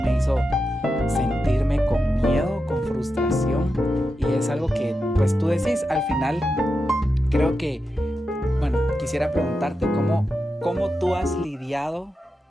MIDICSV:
0, 0, Header, 1, 4, 480
1, 0, Start_track
1, 0, Key_signature, -2, "major"
1, 0, Tempo, 465477
1, 43, Time_signature, 4, 2, 24, 8
1, 11807, End_track
2, 0, Start_track
2, 0, Title_t, "Grand piano"
2, 0, Program_c, 0, 0
2, 69, Note_on_c, 0, 75, 84
2, 373, Note_off_c, 0, 75, 0
2, 376, Note_on_c, 0, 77, 79
2, 523, Note_off_c, 0, 77, 0
2, 541, Note_on_c, 0, 79, 94
2, 848, Note_off_c, 0, 79, 0
2, 859, Note_on_c, 0, 58, 54
2, 862, Note_on_c, 0, 51, 64
2, 865, Note_on_c, 0, 60, 59
2, 869, Note_on_c, 0, 76, 87
2, 870, Note_on_c, 0, 67, 67
2, 1010, Note_off_c, 0, 76, 0
2, 1035, Note_on_c, 0, 77, 72
2, 1176, Note_off_c, 0, 77, 0
2, 1189, Note_on_c, 0, 79, 83
2, 1332, Note_off_c, 0, 79, 0
2, 1347, Note_on_c, 0, 77, 79
2, 1459, Note_off_c, 0, 58, 0
2, 1460, Note_off_c, 0, 51, 0
2, 1461, Note_off_c, 0, 60, 0
2, 1464, Note_off_c, 0, 67, 0
2, 1492, Note_off_c, 0, 77, 0
2, 1512, Note_on_c, 0, 75, 80
2, 1815, Note_off_c, 0, 75, 0
2, 1834, Note_on_c, 0, 74, 77
2, 1972, Note_off_c, 0, 74, 0
2, 2003, Note_on_c, 0, 75, 85
2, 2300, Note_off_c, 0, 75, 0
2, 2300, Note_on_c, 0, 51, 67
2, 2306, Note_on_c, 0, 57, 68
2, 2309, Note_on_c, 0, 74, 93
2, 2310, Note_on_c, 0, 60, 68
2, 2314, Note_on_c, 0, 65, 82
2, 2434, Note_off_c, 0, 51, 0
2, 2438, Note_off_c, 0, 57, 0
2, 2439, Note_off_c, 0, 60, 0
2, 2441, Note_off_c, 0, 65, 0
2, 2450, Note_off_c, 0, 74, 0
2, 2480, Note_on_c, 0, 72, 70
2, 2779, Note_off_c, 0, 72, 0
2, 2784, Note_on_c, 0, 70, 81
2, 2928, Note_off_c, 0, 70, 0
2, 2953, Note_on_c, 0, 69, 61
2, 3255, Note_off_c, 0, 69, 0
2, 3270, Note_on_c, 0, 65, 101
2, 3357, Note_off_c, 0, 65, 0
2, 3410, Note_on_c, 0, 51, 65
2, 3410, Note_on_c, 0, 57, 62
2, 3419, Note_on_c, 0, 60, 66
2, 3419, Note_on_c, 0, 65, 82
2, 3701, Note_off_c, 0, 51, 0
2, 3701, Note_off_c, 0, 57, 0
2, 3705, Note_off_c, 0, 60, 0
2, 3706, Note_off_c, 0, 65, 0
2, 3890, Note_on_c, 0, 50, 67
2, 3893, Note_on_c, 0, 60, 60
2, 3895, Note_on_c, 0, 58, 64
2, 3895, Note_on_c, 0, 69, 67
2, 4181, Note_off_c, 0, 50, 0
2, 4182, Note_off_c, 0, 60, 0
2, 4183, Note_off_c, 0, 58, 0
2, 4183, Note_off_c, 0, 69, 0
2, 4362, Note_on_c, 0, 50, 73
2, 4368, Note_on_c, 0, 58, 64
2, 4370, Note_on_c, 0, 69, 76
2, 4371, Note_on_c, 0, 60, 65
2, 4657, Note_off_c, 0, 50, 0
2, 4659, Note_off_c, 0, 58, 0
2, 4661, Note_off_c, 0, 60, 0
2, 4661, Note_off_c, 0, 69, 0
2, 4858, Note_on_c, 0, 74, 71
2, 5168, Note_off_c, 0, 74, 0
2, 5174, Note_on_c, 0, 65, 74
2, 5322, Note_off_c, 0, 65, 0
2, 5342, Note_on_c, 0, 69, 77
2, 5650, Note_off_c, 0, 69, 0
2, 5674, Note_on_c, 0, 72, 71
2, 5813, Note_off_c, 0, 72, 0
2, 5826, Note_on_c, 0, 74, 82
2, 6132, Note_off_c, 0, 74, 0
2, 6136, Note_on_c, 0, 79, 90
2, 6283, Note_off_c, 0, 79, 0
2, 6301, Note_on_c, 0, 82, 93
2, 6609, Note_off_c, 0, 82, 0
2, 6618, Note_on_c, 0, 80, 95
2, 6764, Note_off_c, 0, 80, 0
2, 6771, Note_on_c, 0, 50, 65
2, 6778, Note_on_c, 0, 58, 58
2, 6779, Note_on_c, 0, 60, 62
2, 6782, Note_on_c, 0, 69, 68
2, 6796, Note_on_c, 0, 81, 86
2, 7061, Note_off_c, 0, 50, 0
2, 7064, Note_off_c, 0, 58, 0
2, 7065, Note_off_c, 0, 60, 0
2, 7066, Note_off_c, 0, 69, 0
2, 7096, Note_off_c, 0, 81, 0
2, 7108, Note_on_c, 0, 84, 112
2, 7196, Note_off_c, 0, 84, 0
2, 7562, Note_on_c, 0, 50, 80
2, 7569, Note_on_c, 0, 58, 73
2, 7570, Note_on_c, 0, 60, 71
2, 7572, Note_on_c, 0, 69, 82
2, 7705, Note_off_c, 0, 50, 0
2, 7709, Note_off_c, 0, 58, 0
2, 7709, Note_off_c, 0, 60, 0
2, 7710, Note_off_c, 0, 69, 0
2, 8224, Note_on_c, 0, 70, 57
2, 8530, Note_off_c, 0, 70, 0
2, 8537, Note_on_c, 0, 68, 75
2, 8684, Note_off_c, 0, 68, 0
2, 8692, Note_on_c, 0, 69, 64
2, 9004, Note_off_c, 0, 69, 0
2, 9007, Note_on_c, 0, 70, 86
2, 9159, Note_off_c, 0, 70, 0
2, 9168, Note_on_c, 0, 72, 78
2, 9483, Note_off_c, 0, 72, 0
2, 9488, Note_on_c, 0, 74, 70
2, 9639, Note_off_c, 0, 74, 0
2, 9644, Note_on_c, 0, 53, 57
2, 9649, Note_on_c, 0, 63, 51
2, 9651, Note_on_c, 0, 68, 62
2, 9654, Note_on_c, 0, 59, 52
2, 9665, Note_on_c, 0, 75, 83
2, 9854, Note_off_c, 0, 75, 0
2, 9938, Note_off_c, 0, 53, 0
2, 9940, Note_off_c, 0, 63, 0
2, 9941, Note_off_c, 0, 68, 0
2, 9943, Note_off_c, 0, 59, 0
2, 10127, Note_on_c, 0, 53, 67
2, 10130, Note_on_c, 0, 59, 62
2, 10133, Note_on_c, 0, 63, 63
2, 10140, Note_on_c, 0, 68, 80
2, 10420, Note_off_c, 0, 53, 0
2, 10421, Note_off_c, 0, 59, 0
2, 10423, Note_off_c, 0, 63, 0
2, 10426, Note_off_c, 0, 68, 0
2, 10630, Note_on_c, 0, 74, 62
2, 10935, Note_off_c, 0, 74, 0
2, 10944, Note_on_c, 0, 70, 66
2, 11089, Note_off_c, 0, 70, 0
2, 11105, Note_on_c, 0, 74, 75
2, 11409, Note_on_c, 0, 77, 79
2, 11412, Note_off_c, 0, 74, 0
2, 11561, Note_off_c, 0, 77, 0
2, 11569, Note_on_c, 0, 54, 59
2, 11577, Note_on_c, 0, 61, 52
2, 11580, Note_on_c, 0, 65, 55
2, 11585, Note_on_c, 0, 68, 56
2, 11807, Note_off_c, 0, 54, 0
2, 11807, Note_off_c, 0, 61, 0
2, 11807, Note_off_c, 0, 65, 0
2, 11807, Note_off_c, 0, 68, 0
2, 11807, End_track
3, 0, Start_track
3, 0, Title_t, "Upright bass"
3, 0, Program_c, 1, 32
3, 42, Note_on_c, 1, 36, 82
3, 509, Note_off_c, 1, 36, 0
3, 513, Note_on_c, 1, 34, 80
3, 821, Note_off_c, 1, 34, 0
3, 1013, Note_on_c, 1, 33, 79
3, 1475, Note_off_c, 1, 33, 0
3, 1488, Note_on_c, 1, 31, 97
3, 1952, Note_off_c, 1, 31, 0
3, 1964, Note_on_c, 1, 29, 81
3, 2431, Note_off_c, 1, 29, 0
3, 2447, Note_on_c, 1, 39, 90
3, 2908, Note_off_c, 1, 39, 0
3, 2914, Note_on_c, 1, 38, 81
3, 3385, Note_off_c, 1, 38, 0
3, 3398, Note_on_c, 1, 36, 92
3, 3857, Note_off_c, 1, 36, 0
3, 3863, Note_on_c, 1, 34, 87
3, 4176, Note_off_c, 1, 34, 0
3, 4349, Note_on_c, 1, 46, 100
3, 4819, Note_off_c, 1, 46, 0
3, 4825, Note_on_c, 1, 45, 85
3, 5301, Note_off_c, 1, 45, 0
3, 5314, Note_on_c, 1, 43, 97
3, 5785, Note_off_c, 1, 43, 0
3, 5797, Note_on_c, 1, 41, 84
3, 6103, Note_off_c, 1, 41, 0
3, 6286, Note_on_c, 1, 39, 94
3, 6751, Note_off_c, 1, 39, 0
3, 6775, Note_on_c, 1, 38, 82
3, 7235, Note_off_c, 1, 38, 0
3, 7240, Note_on_c, 1, 36, 91
3, 7708, Note_off_c, 1, 36, 0
3, 7719, Note_on_c, 1, 34, 77
3, 8187, Note_off_c, 1, 34, 0
3, 8214, Note_on_c, 1, 38, 76
3, 8675, Note_off_c, 1, 38, 0
3, 8685, Note_on_c, 1, 36, 72
3, 9151, Note_off_c, 1, 36, 0
3, 9161, Note_on_c, 1, 39, 83
3, 9629, Note_off_c, 1, 39, 0
3, 9642, Note_on_c, 1, 41, 74
3, 10110, Note_off_c, 1, 41, 0
3, 10124, Note_on_c, 1, 44, 91
3, 10591, Note_off_c, 1, 44, 0
3, 10595, Note_on_c, 1, 46, 68
3, 11067, Note_off_c, 1, 46, 0
3, 11084, Note_on_c, 1, 41, 82
3, 11552, Note_off_c, 1, 41, 0
3, 11564, Note_on_c, 1, 39, 78
3, 11807, Note_off_c, 1, 39, 0
3, 11807, End_track
4, 0, Start_track
4, 0, Title_t, "Muted upright bass strokes"
4, 857, Note_on_c, 9, 29, 37
4, 960, Note_off_c, 9, 29, 0
4, 4192, Note_on_c, 9, 29, 41
4, 4295, Note_off_c, 9, 29, 0
4, 6129, Note_on_c, 9, 29, 43
4, 6232, Note_off_c, 9, 29, 0
4, 11807, End_track
0, 0, End_of_file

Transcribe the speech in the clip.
me hizo sentirme con miedo, con frustración Y es algo que, pues tú decís, al final, creo que, bueno, quisiera preguntarte, ¿cómo, cómo tú has lidiado